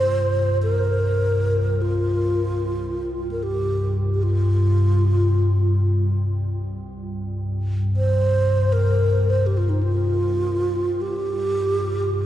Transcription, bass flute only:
Already playing: C5
0.63 A#4
1.82 F4
3.31 A#4
3.43 G4
4.14 G4
4.23 F4
7.97 C5
8.73 A#4
9.30 C5
9.46 G4
9.57 F4
9.69 D#4
9.83 F4
11.01 G4

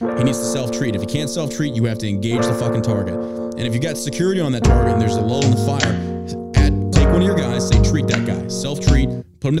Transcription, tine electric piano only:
0.01 A#3 F4 A4
0.07 C5 D5
2.31 A#3 F4 A4
2.37 C5 D5
4.62 A#3 F#4 G#4
4.68 A#4 F5
6.93 F#3 F#4 G#4
6.98 A#4 D#5

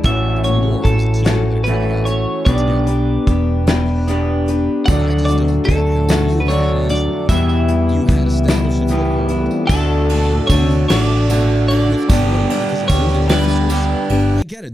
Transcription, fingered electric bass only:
0.04 A1
0.85 A1
2.47 B1
3.28 E1
4.89 D2
5.69 D2
7.29 E2
8.09 C#2
9.69 D2
10.50 D2
10.90 A1
12.10 G1
12.90 D2
14.10 G1

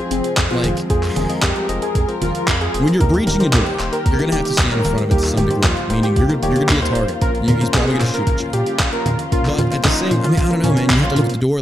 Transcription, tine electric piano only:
Already playing: C4 F4 G#4 C5
0.51 C4 F4 G#4 F5
0.64 C4 F4 G#4 C5
0.90 C4 F4 G#4 C5
1.30 C4 F4 G#4 D#5
1.69 C4 F4 G#4 D#5
2.08 C4 F4 G#4 C5
2.61 C4 F4 G#4 F5
2.74 C4 F4 G#4 C5
3.01 A#3 D#4 G4 A#4
3.40 A#3 D#4 G4 C5
3.80 A#3 D#4 G4 C5
4.19 A#3 D#4 G4 A#4
4.72 A#3 D#4 G4 C#5
4.85 A#3 D#4 G4 A#4
5.11 A#3 D#4 G4 A#4
5.50 A#3 D#4 G4 C5
5.90 A#3 D#4 G4 C5
6.29 A#3 D#4 G4 A#4
6.43 A#3 D#4 G4 C#5
6.82 A#3 D#4 G4 A#4
7.22 A#3 C#4 F4 A#4
7.61 A#3 C#4 F4 C5
8.01 A#3 C#4 F4 C5
8.40 A#3 C#4 F4 A#4
8.93 A#3 C#4 F4 C#5
9.06 A#3 C#4 F4 A#4
9.32 A#3 C#4 F4 A#4
9.71 A#3 C#4 F4 C5
10.11 A#3 C#4 F4 C5
10.50 A#3 C#4 F4 A#4
11.03 A#3 C#4 F4 C#5
11.16 A#3 C#4 F4 A#4

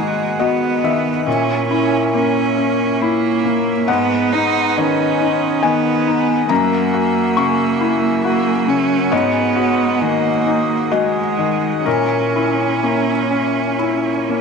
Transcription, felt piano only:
Already playing: G#2 D#3 D#4 F#4 B4
0.39 F#4 D#5
0.83 D#3 E5
1.27 A#2
1.71 E4
2.14 A#3
2.57 C#4
3.02 E4
3.45 A#3
3.88 G#2 F#5
4.33 D#4
4.77 D#3
5.21 D#4
5.63 D#3 G#5
6.07 D#4
6.49 F#2 A#5
6.94 F#4
7.37 C#3 C#6
7.81 E4
8.25 F#4
8.68 C#3
9.12 G#2 C#5
9.56 F#4
10.01 D#3
10.47 D#4
10.91 F#4 D#5
11.39 D#3
11.86 A#2 A#4
12.36 E4
12.83 A#3
13.31 C#4
13.79 E4
14.29 A#3

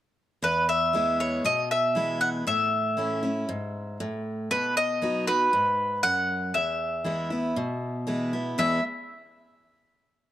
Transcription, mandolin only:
0.44 B4
0.69 E5
1.20 C#5
1.46 D#5
1.71 E5
2.21 F#5
2.47 E5
4.51 B4
4.77 D#5
5.28 B4
6.03 F#5
6.54 E5
8.59 E5

